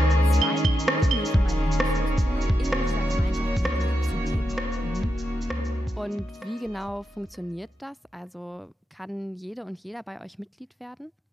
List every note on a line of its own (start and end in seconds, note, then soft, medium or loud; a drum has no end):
0.00 0.40 C#2 medium
0.00 8.72 D#3 medium
0.00 1.33 G#3 medium
0.00 8.73 C#4 medium
0.00 2.93 G#4 medium
0.00 1.34 C#5 medium
0.11 shaker soft
0.33 shaker medium
0.42 claves medium
0.57 shaker soft
0.65 kick loud
0.65 claves medium
0.80 shaker medium
0.88 cross-stick loud
1.02 kick loud
1.02 shaker soft
1.11 claves medium
1.26 shaker medium
1.34 3.64 D#1 medium
1.34 kick loud
1.49 shaker soft
1.72 8.72 A#3 medium
1.72 shaker medium
1.78 6.11 C#5 medium
1.78 cross-stick loud
1.95 shaker soft
2.18 8.72 F#4 medium
2.18 kick loud
2.18 shaker medium
2.41 shaker soft
2.50 kick loud
2.64 shaker medium
2.73 cross-stick loud
2.87 shaker soft
3.10 shaker medium
3.19 kick loud
3.34 shaker soft
3.57 kick loud
3.57 shaker medium
3.65 4.10 C#2 medium
3.65 cross-stick loud
3.80 shaker soft
4.03 shaker medium
4.11 4.33 D#1 medium
4.26 shaker soft
4.34 5.48 D#1 loud
4.34 kick loud
4.49 shaker medium
4.58 cross-stick loud
4.72 shaker soft
4.95 shaker medium
5.03 kick loud
5.18 shaker soft
5.42 shaker medium
5.50 5.95 C#2 medium
5.50 cross-stick loud
5.65 shaker soft
5.87 kick loud
5.87 shaker medium
5.95 8.72 D#5 medium
6.11 shaker soft
6.19 kick loud
6.34 shaker medium
6.42 cross-stick loud
6.57 shaker soft
6.65 7.33 D#1 medium
6.80 shaker medium
6.88 kick loud
7.03 shaker soft
7.26 kick loud
7.26 shaker soft
7.34 7.79 C#2 medium
7.34 cross-stick loud
7.49 shaker soft
7.72 shaker soft
7.95 shaker soft
8.03 kick loud
8.18 shaker soft
8.26 cross-stick loud
8.41 shaker soft
8.50 8.71 F1 medium
8.64 shaker medium